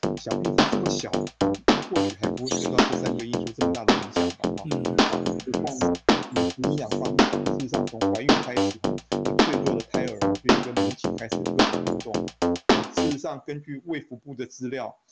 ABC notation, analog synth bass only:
X:1
M:4/4
L:1/16
Q:1/4=109
K:Fmix
V:1 name="Analog synth bass" clef=bass
G,,, z G,,, G,,, z G,,, G,,, z G,,, z G,, z G,,, z G,, z | F,,, z F,,, F,,, z F,,, F,,, z F,,, z F,, z F,,, z F,, z | F,,, z F,,, F,,, z F,,, F,,, z F,,, z F,, z F,,, z F,, z | G,,, z G,,, G,,, z G,,, G,,, z G,,, z G,, z G,,, z G,, z |
G,,, z G,,, G,,, z G,,, G,,, z G,,, z G,, z G,,, z G,, z | F,,, z F,,, F,,, z F,,, F,,, z F,,, z F,, z F,,, z F,, z |]